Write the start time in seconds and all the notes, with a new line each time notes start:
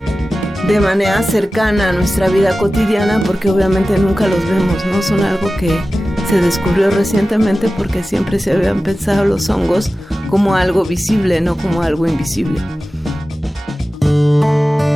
Already playing: C#4 A#4
0.06 D#2 D#3 G#3 C#4 F#4, kick, closed hi-hat, high conga, claves, shekere
0.19 D#2, kick, shekere
0.30 D#2 F#3 A#3 C#4 F#4, snare, closed hi-hat, shekere
0.35 F4 C#5
0.43 D#2 C#4 F#4, closed hi-hat, high conga, claves, shekere
0.55 D#3 G#3 C#4 F#4 D#5, snare, closed hi-hat, high conga, shekere
0.67 D#2, snare, high conga, shekere
0.79 F3 A#3 C#4 F#4 D#5, kick, snare, open hi-hat, low conga, claves, shekere
0.93 shekere
1.03 D#3 F#3 G#3 C#4 F#4 A#4 F5, closed hi-hat, high conga, claves, shekere
1.15 D#2 D#3, shekere
1.28 D#3 A#3 C#4 F#4, snare, closed hi-hat, high conga, shekere
1.41 closed hi-hat, shekere
1.52 D#3 G#3 C#4 F#4, snare, closed hi-hat, high conga, claves, shekere
1.65 kick, shekere
1.77 F#3 A#3 C#4 F#4 A#4, muted fingered electric bass stroke, kick, closed hi-hat, low conga, shekere
1.90 C#2, shekere
2.00 D#2 D#3 G#3 C#4 F#4, kick, snare, closed hi-hat, high conga, low conga, claves, shekere
2.14 D#2, kick, shekere
2.25 D#2 F#3 A#3 C#4 F4 C#5, snare, closed hi-hat, shekere
2.37 D#2 C#4 F#4, snare, high conga, claves, shekere
2.49 D#3 G#3 C#4 F#4 A#4 F5, snare, closed hi-hat, high conga, shekere
2.61 D#2, high conga, shekere
2.73 F3 A#3 C#4 F#4 F5, kick, snare, open hi-hat, high conga, low conga, claves, shekere
2.78 G#4
2.87 shekere
2.97 D#3 F#3 G#3 C#4 F#4 F#5, closed hi-hat, high conga, claves, shekere
3.02 A#4
3.11 D#2 F#3, shekere
3.21 D#3 A#3 C#4 F#4, snare, closed hi-hat, high conga, shekere
3.36 snare, closed hi-hat, shekere
3.47 D#3 G#3 C#4 F#4, closed hi-hat, high conga, claves, shekere
3.59 kick, snare, shekere
3.71 F#3 A#3 C#4 F#4, muted fingered electric bass stroke, kick, closed hi-hat, low conga, shekere
3.76 A#3 F#4
3.84 C#2, closed hi-hat, shekere
3.96 D#2 D#3 G#3 C#4 F#4, kick, closed hi-hat, high conga, low conga, claves, shekere
4.08 D#2, kick, shekere
4.20 D#2 F#3 A#3 C#4 A#4, muted clean electric guitar stroke, snare, closed hi-hat, shekere
4.25 C#4
4.32 D#2 C#4 F#4, snare, closed hi-hat, high conga, claves, shekere
4.45 D#3 G#3 C#4 D#4, closed hi-hat, shekere
4.57 D#2, snare, high conga, shekere
4.69 F3 A#3 C#4 F#4 C#5, kick, open hi-hat, low conga, claves, shekere
4.73 F#4
4.81 C#4 F#4, shekere
4.93 D#3 F#3 G#3 C#4 F#4, closed hi-hat, high conga, claves, shekere
5.05 D#2 D#3, shekere
5.17 D#3 A#3 C#4 F#4, snare, closed hi-hat, high conga, low conga, shekere
5.22 F4 C#5
5.30 snare, closed hi-hat, shekere
5.42 D#3 G#3 C#4 D#4 D#5, closed hi-hat, high conga, claves, shekere
5.48 F#4
5.56 kick, shekere
5.67 F#3 A#3 F#4 D#5, muted clean electric guitar stroke, muted fingered electric bass stroke, kick, closed hi-hat, low conga, shekere
5.73 F#4
5.80 C#2, snare, shekere
5.92 D#2 D#3 G#3 C#4 F#4 A#4, kick, closed hi-hat, high conga, claves, shekere
5.96 C#4
6.05 D#2, kick, shekere
6.17 D#2 F#3 A#3 C#4 F#4, snare, closed hi-hat, shekere
6.29 D#2 C#4 F#4, high conga, claves, shekere
6.41 D#3 F#3 G#3 C#4 F#4, closed hi-hat, high conga, shekere
6.54 D#2, high conga, shekere
6.65 F3 G#3 C#4 F#4, kick, open hi-hat, low conga, claves, shekere
6.78 C#4 F#4, snare, shekere
6.90 D#3 F#3 G#3 A#3 C#4 D#4, snare, high conga, claves, shekere
7.03 D#2 D#3, shekere
7.14 A#3 C#4 F#4, muted clean electric guitar stroke, snare, high conga, shekere
7.28 shekere
7.39 D#3 G#3 A#3 C#4 F#4, snare, high conga, claves, shekere
7.53 snare, shekere
7.64 F#3 A#3 C#4, muted fingered electric bass stroke, snare, low conga, shekere
7.77 C#2, snare, shekere
7.88 D#2 A#3 C#4 F#4, kick, closed hi-hat, claves, shekere
8.02 D#3, muted fingered electric bass stroke, closed hi-hat, shekere
8.13 A#1 A#3 C#4 F#4, snare, closed hi-hat, shekere
8.26 C#3, claves, shekere
8.38 closed hi-hat, shekere
8.51 A#2 D#3 C#4 F#4, shekere
8.62 F#2 A#3 C#4 F#4, kick, closed hi-hat, claves, shekere
8.75 D#3, closed hi-hat, shekere
8.87 D#3, closed hi-hat, claves, shekere
9.01 D#2, shekere
9.11 C#3 A#3 C#4 F#4, snare, closed hi-hat, shekere
9.26 shekere
9.36 D#3, closed hi-hat, claves, shekere
9.49 kick, snare, shekere
9.61 A#3 C#4 F#4, kick, closed hi-hat, shekere
9.73 C#3, muted fingered electric bass stroke, snare, shekere
9.85 A#1, kick, closed hi-hat, claves, shekere
9.98 D#3, closed hi-hat, shekere
10.10 D#2 C#4 F#4, kick, snare, closed hi-hat, shekere
10.23 C#3, closed hi-hat, claves, shekere
10.34 muted fingered electric bass stroke, closed hi-hat, shekere
10.47 D#2 C#3 C#4 F#4, snare, shekere
10.59 D#2 A#3 C#4 F#4, kick, open hi-hat, claves, shekere
10.71 D#2, closed hi-hat, shekere
10.84 D#3, muted fingered electric bass stroke, closed hi-hat, claves, shekere
10.96 A#1, kick, shekere
11.08 D#2 C#3 A#3 C#4 F#4, snare, closed hi-hat, shekere
11.21 A#1, closed hi-hat, shekere
11.33 closed hi-hat, claves, shekere
11.45 D#2, kick, snare, shekere
11.57 A#3 C#4 F#4, closed hi-hat, shekere
11.70 C#3, snare, shekere
11.82 D#2, kick, closed hi-hat, claves, shekere
11.95 D#3, closed hi-hat, shekere
12.07 A#1 A#3 C#4, muted clean electric guitar stroke, snare, closed hi-hat, shekere
12.20 C#3, claves, shekere
12.31 closed hi-hat, shekere
12.44 C#3 D#3 C#4 F#4, shekere
12.56 F#2 A#3 C#4 F#4, kick, closed hi-hat, claves, shekere
12.68 D#3, closed hi-hat, shekere
12.80 D#3, closed hi-hat, claves, shekere
12.93 D#2, shekere
13.05 C#3 A#3 C#4 F#4, snare, closed hi-hat, shekere
13.19 shekere
13.30 muted clean electric guitar stroke, closed hi-hat, claves, shekere
13.43 kick, snare, shekere
13.55 A#3 C#4 F#4, kick, closed hi-hat, shekere
13.68 C#3, muted fingered electric bass stroke, snare, shekere
13.79 A#1, kick, closed hi-hat, claves, shekere
13.92 D#3, closed hi-hat, shekere
14.04 D#2 F#4, kick, snare, closed hi-hat, shekere